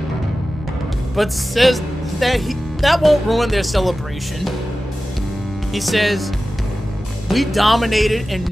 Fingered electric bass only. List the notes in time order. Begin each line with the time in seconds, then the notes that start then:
Already playing: D#2
0.22 D#2
0.67 D2
0.93 C2
1.37 C2
1.63 D#2
2.33 D#2
2.79 D#2
3.04 A#1
3.75 C2
4.47 C2
5.17 G2
5.89 G2
6.34 G1
6.59 G#1
7.06 G#1
7.31 C2
8.01 C2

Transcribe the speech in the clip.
but says that he that won't ruin their celebration. He says, "We dominated and